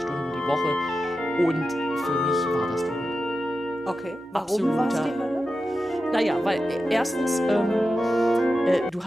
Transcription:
Already playing: F2 C4 F4 A4
0.05 C#6
0.32 C4 A4 C6
0.89 A5
1.04 F#5
1.17 A#2 C#4 A#4 F5
1.45 F#5
1.60 G#5
1.74 A#5
1.90 C#6
2.02 F2 C4 A4 D#6
2.46 C#6
2.60 C6
2.76 A5
2.88 A#2 C#4 A#4 A#5
4.61 A#2 A#3 C#4 A#4 C#5
4.89 C#5
5.04 C4 C5
5.18 C#4 C#5
5.46 F#2 D#4 F#4 D#5 F#5
5.75 D#5
5.88 F4 F5
6.02 D#4 D#5
6.29 F2 F4 C5 F5
6.43 C#4 C#5
6.56 D#4 C5 D#5
6.84 C#4 C5 C#5
7.13 F2 C4 F4 C5
7.42 C5
7.55 A#3 A#4
7.68 A3 A4 C5
7.96 A#2 A#3 A#4 C#5
8.26 C#5
8.39 C4 C5
8.52 C#4 C#5
8.74 G#4
8.80 D#2 F#4 C5 F#5

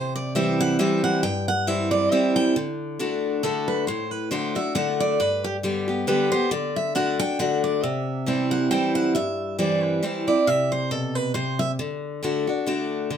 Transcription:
Already playing: C3 C5
0.16 D5
0.35 E3 G3 C4 E4 E5
0.61 F#5
0.79 E3 G3 C4 E4 E5
1.04 F#5
1.23 G2 G5
1.48 F#5
1.67 E3 G3 C4 E4 E5
1.91 D5
2.11 E3 G3 C4 E4 E5
2.36 G5
2.56 D3
2.99 D3 A3 D4 F#4
3.43 D3 A3 D4 F#4 A4
3.68 B4
3.87 A2 C5
4.11 B4
4.31 D3 A3 D4 F#4 C5
4.55 D4 F#4 E5
4.75 D3 A3 D4 F#4 F#5
5.00 D5
5.20 G2 B4
5.44 G4
5.63 D3 G3 B3 G4
5.88 B3 G4
6.07 D3 G3 B3 G4 B4
6.32 B3 G4 C5
6.51 D3 D5
6.76 E5
6.95 D3 A3 D4 F#4 F#5
7.19 D4 F#4 G5
7.39 D3 A3 D4 F#4 F#5
7.64 D5
7.83 C3 E5
8.26 E3 G3 C4 E4
8.51 F#5
8.71 E3 G3 C4 E4 G5
8.95 F#5
9.15 G2 E5
9.59 E3 G3 C4 E4 D5
9.84 B4
10.03 E3 G3 C4 E4 C5
10.27 C4 E4 D5
10.47 C3 E5
10.72 C5
10.91 B2 A4
11.15 B4
11.34 C3 C5
11.59 E5
11.79 D3
12.23 D3 A3 D4 F#4
12.47 D4 F#4
12.66 D3 A3 D4 F#4
13.10 D3

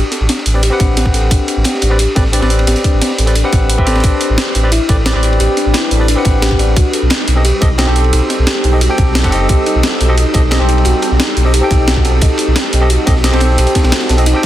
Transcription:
Already playing: G4
0.11 A4, snare, closed hi-hat, ride
0.21 A1
0.29 D4, snare, closed hi-hat, ride
0.38 snare
0.46 A1, closed hi-hat, open hi-hat
0.54 C4 G4 B4 D5
0.63 G4, closed hi-hat, ride
0.70 C4 G4 B4 F#5
0.80 A1 D4, kick, snare, closed hi-hat, ride
0.97 G4, snare, closed hi-hat, ride
1.06 A1, kick
1.14 A4, closed hi-hat, ride
1.31 A1 D4, kick, closed hi-hat, ride
1.48 closed hi-hat, ride
1.57 A1
1.64 G4, snare, closed hi-hat, ride
1.74 snare
1.82 A1 D4, closed hi-hat, ride
1.90 C4 G4 B4 D5
1.99 G4, closed hi-hat, ride
2.15 A1 C4 G4 A4 B4 D5, kick, snare, closed hi-hat, ride
2.25 snare
2.32 C4 D4 G4 B4 D5, closed hi-hat, ride
2.40 A1 C4 G4 B4 D5, snare, ride
2.50 snare, closed hi-hat
2.59 ride
2.67 A1 G4, snare, closed hi-hat, ride
2.76 snare, closed hi-hat
2.84 D4, kick, closed hi-hat, ride
2.93 A1
3.01 G4, snare, closed hi-hat, ride
3.10 snare
3.18 A1 A4, closed hi-hat, open hi-hat
3.26 C4 G4 B4 D5, closed hi-hat
3.35 D4, closed hi-hat, ride
3.44 C4 G4 B4 F#5
3.52 A1, kick, snare, closed hi-hat, ride
3.70 B4, closed hi-hat
3.78 A1 C4 G4 B4 E5, kick
3.85 C4 G4 A4 B4 D5, snare, closed hi-hat, ride
3.95 snare, ride
3.99 snare, ride
4.04 A1 G3 C4 D4 B4, kick, closed hi-hat, ride
4.21 closed hi-hat, ride
4.30 A1
4.38 G4, snare, closed hi-hat, ride
4.47 snare
4.55 A1 D4, closed hi-hat, ride
4.63 C4 G4 B4 D5
4.72 E4, closed hi-hat, ride
4.88 A1 C4 G4 A4 B4 D5, kick, closed hi-hat, ride
5.05 C4 D4 G4 B4 D5, snare, closed hi-hat, ride
5.13 A1 C4 G4 B4 D5
5.23 closed hi-hat, ride
5.33 ride
5.40 A1 G4, closed hi-hat, ride
5.57 D4, snare, closed hi-hat, ride
5.66 A1
5.74 E4, snare, closed hi-hat, ride
5.83 snare
5.91 A1 A4, closed hi-hat, open hi-hat
5.99 C4 G4 B4 D5
6.08 D4, closed hi-hat, ride
6.15 C4 G4 B4 F#5
6.25 A1, kick, snare, closed hi-hat, ride
6.42 G4, snare, closed hi-hat, ride
6.51 A1, kick
6.59 D4, closed hi-hat, ride
6.76 B1 D#4 F#4 A4, kick, closed hi-hat, ride
6.93 A4, closed hi-hat, ride
7.02 B1
7.10 D#4, snare, closed hi-hat, ride
7.20 snare
7.28 B1, closed hi-hat, ride
7.36 C4 G4 A4 D#5
7.45 G4, closed hi-hat, ride
7.61 B1 C4 D#4 G4 A4 D#5, kick, closed hi-hat, ride
7.78 C4 F#4 G4 A4 D#5, snare, closed hi-hat, ride
7.86 B1 C4 G4 A4 C5
7.96 A4, closed hi-hat, ride
8.04 ride
8.13 B1 D#4, closed hi-hat, ride
8.30 snare, closed hi-hat, ride
8.39 B1
8.47 G4, snare, closed hi-hat, ride
8.56 snare
8.64 B1 D#4, closed hi-hat, open hi-hat
8.72 C4 G4 A4 D#5
8.81 F#4, closed hi-hat, ride
8.89 C4 G4 A4 G5
8.98 B1 A4, kick, snare, closed hi-hat, ride
9.15 D#4, snare, closed hi-hat, ride
9.23 F#1 C4 G4 A4 F#5, kick, snare, closed hi-hat, ride
9.31 C4 G4 A4 D#5, closed hi-hat, ride
9.49 B1 G4, kick, closed hi-hat, ride
9.66 D#4, closed hi-hat, ride
9.75 B1
9.83 F#4, snare, closed hi-hat, ride
9.93 snare
10.01 B1 A4, closed hi-hat, ride
10.08 C4 G4 A4 D#5
10.18 D#4, closed hi-hat, ride
10.33 B1 C4 G4 A4 D#5, kick, closed hi-hat, ride
10.51 C4 G4 A4 D#5, snare, closed hi-hat, ride
10.58 B1 C4 G4 A4 C5
10.69 D#4, closed hi-hat, ride
10.78 ride
10.85 B1 F#4, closed hi-hat, ride
11.02 A4, snare, closed hi-hat, ride
11.11 B1
11.20 D#4, snare, closed hi-hat, ride
11.28 snare
11.37 B1, closed hi-hat, open hi-hat
11.45 C4 G4 A4 D#5
11.54 G4, closed hi-hat, ride
11.61 C4 G4 A4 G5
11.71 B1 D#4, kick, snare, closed hi-hat, ride
11.87 F#4, snare, closed hi-hat, ride
11.96 B1, kick
12.05 A4, closed hi-hat, ride
12.21 B1 D#4, kick, closed hi-hat, ride
12.38 closed hi-hat, ride
12.48 B1
12.56 G4, snare, closed hi-hat, ride
12.65 snare
12.73 B1 D#4, closed hi-hat, ride
12.81 C4 G4 A4 D#5
12.90 F#4, closed hi-hat, ride
13.06 B1 C4 G4 A4 D#5, kick, snare, closed hi-hat, ride
13.16 snare
13.23 C4 D#4 G4 A4 D#5, snare, closed hi-hat, open hi-hat
13.31 B1 C4 G4 A4 C5, snare, ride
13.40 snare, closed hi-hat, ride
13.50 snare
13.58 B1 G4, closed hi-hat, ride
13.67 closed hi-hat
13.75 D#4, kick, snare, closed hi-hat, ride
13.84 B1, snare, ride
13.92 F#4, snare, closed hi-hat, ride
14.01 snare, ride
14.09 B1 A4, snare, closed hi-hat, ride
14.17 C4 G4 A4 D#5, closed hi-hat
14.26 D#4, closed hi-hat, ride
14.33 C4 G4 A4 G5

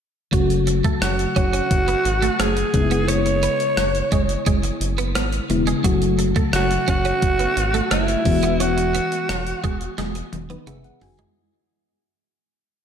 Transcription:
0.31 F#1 C#3 F#3 A3 F#4, kick, closed hi-hat
0.50 closed hi-hat
0.67 muted clean electric guitar stroke, closed hi-hat
0.84 A3, kick, closed hi-hat
1.02 F#1 F#4, muted clean electric guitar stroke, cross-stick, closed hi-hat
1.19 closed hi-hat
1.36 F#1 C#4 F#4, kick, closed hi-hat
1.53 C#4, closed hi-hat
1.71 F#1, kick, closed hi-hat
1.88 B3, closed hi-hat
2.05 G#1, muted clean electric guitar stroke, closed hi-hat
2.22 A3, closed hi-hat
2.39 F#1 A3 G#4, cross-stick, closed hi-hat
2.57 muted clean electric guitar stroke, closed hi-hat
2.73 F#1 C#3 G#3 B3 D#4, kick, closed hi-hat
2.82 E4
2.91 B3, closed hi-hat
3.08 C#4 C#5, closed hi-hat
3.26 muted clean electric guitar stroke, closed hi-hat
3.43 B3, closed hi-hat
3.60 closed hi-hat
3.77 F#1, cross-stick, closed hi-hat
3.95 closed hi-hat
4.12 F#1 G#3, kick, closed hi-hat
4.29 closed hi-hat
4.46 F#1 G#3, kick, closed hi-hat
4.63 muted clean electric guitar stroke, closed hi-hat
4.81 F#1, closed hi-hat
4.98 B3, closed hi-hat
5.15 G#1 B3, cross-stick, closed hi-hat
5.32 closed hi-hat
5.49 E1 C#3 G#3 B3 E4, muted clean electric guitar stroke, closed hi-hat
5.67 G#3, closed hi-hat
5.83 F#1 C#3 F#3 A3 F#4, kick, closed hi-hat
6.02 closed hi-hat
6.19 muted clean electric guitar stroke, closed hi-hat
6.36 A3, kick, closed hi-hat
6.53 F#1 F#4, muted clean electric guitar stroke, cross-stick, closed hi-hat
6.71 closed hi-hat
6.88 F#1 C#4 F#4, kick, closed hi-hat
7.05 C#4, closed hi-hat
7.22 F#1, kick, closed hi-hat
7.39 B3, closed hi-hat
7.57 G#1, muted clean electric guitar stroke, closed hi-hat
7.74 A3, closed hi-hat
7.91 F#1 A3 E4, cross-stick, closed hi-hat
8.08 muted clean electric guitar stroke, closed hi-hat
8.24 E1 E3 G#3 B3 F#4, kick, open hi-hat
8.43 B3, closed hi-hat
8.60 C#4 F#4, closed hi-hat
8.78 muted clean electric guitar stroke, closed hi-hat
8.95 B3, closed hi-hat
9.12 closed hi-hat
9.29 E1, cross-stick, closed hi-hat
9.47 closed hi-hat
9.64 E1 G#3, kick, closed hi-hat
9.81 closed hi-hat
9.98 E1 G#3, snare, closed hi-hat
10.15 muted clean electric guitar stroke, closed hi-hat
10.33 E1, closed hi-hat, high tom
10.50 B3 D#4 B4, closed hi-hat, high tom
10.67 F#1 B3 G#4 E5, closed hi-hat, mid tom
10.84 F#5, closed hi-hat
11.01 F#1 F#4 G#5, muted clean electric guitar stroke, floor tom, open hi-hat
11.19 G#3 E4, closed hi-hat, floor tom

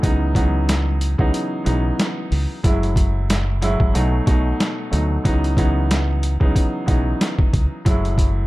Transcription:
0.02 C#2 C#3 E3 F#3 B3 D#4, kick, closed hi-hat
0.35 C#3 E3 F#3 B3 D#4, kick, closed hi-hat
0.69 snare, closed hi-hat
1.01 closed hi-hat
1.18 C#2 C#3 E3 F#3 B3 D#4, kick
1.34 closed hi-hat
1.64 B1 C#3 E3 F#3 B3 D#4, closed hi-hat
1.99 snare, closed hi-hat
2.32 C#2, open hi-hat
2.63 F#1 A2 F#3 G#3 E4, kick, closed hi-hat
2.83 closed hi-hat
2.96 kick, closed hi-hat
3.30 snare, closed hi-hat
3.61 A2 F#3 G#3 E4, closed hi-hat
3.80 G#1, kick
3.94 B1 B2 F#3 A3 D#4, closed hi-hat
4.26 B1 B2 F#3 A3 D#4, kick, closed hi-hat
4.60 snare, closed hi-hat
4.91 D2 B2 F#3 A3 D#4, closed hi-hat
5.24 C#2 C#3 E3 F#3 B3 D#4, kick, closed hi-hat
5.44 closed hi-hat
5.56 C#3 E3 F#3 B3 D#4, kick, closed hi-hat
5.91 snare, closed hi-hat
6.23 closed hi-hat
6.40 C#2 C#3 E3 F#3 B3 D#4, kick
6.56 kick, closed hi-hat
6.86 B1 C#3 E3 F#3 B3 D#4, kick, closed hi-hat
7.21 snare, closed hi-hat
7.39 kick
7.53 C#2, kick, closed hi-hat
7.85 F#1 A2 F#3 G#3 E4, kick, closed hi-hat
8.05 closed hi-hat
8.18 kick, closed hi-hat

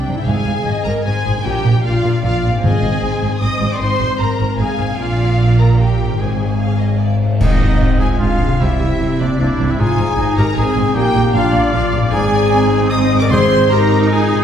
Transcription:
Already playing: C3 G3 C4 D4 C5 G5
0.07 C2 G#2 C3
0.13 A#3 E4
0.18 D#4 E5
0.22 G#1 G#4 C5 F5
0.27 G#2 G#5
0.46 G#1 G#2
0.65 G#1 G#2 D#5
0.84 G#1 G#2 A#4 A#5
1.04 G#1 G#2 G#4 C5 G#5
1.25 G#1 G#2 A#2
1.32 A#3
1.37 D4
1.41 G4 D5 G5
1.45 A#1 A#2 A#4
1.64 A#1 A#2
1.85 A#1 A#2 F4 D5 F5
2.03 A#1 A#2
2.24 A#1 A#2 F4 D5 F5
2.43 A#1 G#2 A#2
2.50 C4
2.55 D#4
2.59 G#1 G#2 G#4 C5 G#5
2.64 G#2 D#5
2.83 G#1 G#2
3.02 G#1 G#2 C5
3.22 G#1 G#2
3.40 G#1 G#2 D#5 D#6
3.61 G#1 G#2
3.68 C4 D6
3.72 F4 D5
3.77 C5 C6
3.81 G#1 G#2 C5
3.99 G#1 G#2
4.20 G#1 G#2 A#4 A#5
4.40 G#1 G#2
4.58 G#1 G#2 G#4 F5 G#5
4.78 G#1 G#2 A#2
4.86 A#3
4.90 D4
4.95 A#1 D5 F5
4.99 A#2 F4 D5
5.58 A#4 A#5
5.78 G4 A#4 G5
6.02 G#2
6.07 C4
6.11 D#3
6.16 G#1 G#2 G#4 C5 G#5
6.59 F5
6.81 D#5
6.99 D5
7.20 G#2 C5
7.28 A#3
7.32 C4
7.37 G#1 G#2 D#4 C5 D#5, concert bass drum, crash
7.42 C4 D#4 D#5
7.60 G#1 G#2
7.81 G#1 G#2 C4
7.99 G#1 G#2 F4 G#4 G#5
8.19 G#1 G#2 G#3 D4 F4 F5
8.40 G#1 G#2 C3
8.48 G3
8.52 C4
8.57 C2 C4 E4 C5 E5
8.61 C3 G3 E4 E5
8.79 C2 C3
8.99 C2 C3 C4
9.19 C2 C3 A#3 D4 D5
9.38 C2 C3 A#3 D4 E4 D5
9.58 C2 G#2 C3
9.66 A#3 C4 E4 E5
9.70 D#4 E4
9.75 G#1 G#2 F4 G#4 C5 G#5
9.79 D#4 G#4 G#5
9.97 G#1 G#2
10.17 G#1 G#2 D#4
10.36 G#1 G#2 G4 A#4 A#5
10.56 G#1 G#2 C4 D#4 G#4 G#5
10.76 G#1 G#2 A#2
10.82 A#3
10.87 F4
10.92 A#1 A#2 D#4 G4 D5 G5
10.96 A#3 G5
11.15 A#1 A#2
11.33 A#1 A#2 D4 F4 D5 F5
11.53 A#1 A#2
11.72 A#1 A#2 D4 F4 F5
11.93 A#1 G#2 A#2
12.00 C4
12.05 D#4
12.09 G#1 G#2 D#4 G#4 C5 G#5
12.52 C4
12.90 C5 D#5 D#6
13.14 G#2
13.18 C4 A#4 D5 D6
13.22 F4 D5
13.27 G#2 C4 C5 C6
13.32 G#4 C5
13.69 D#4 G4 A#4 A#5
14.09 F4 G#4 G#5
14.33 A#2
14.37 A#3

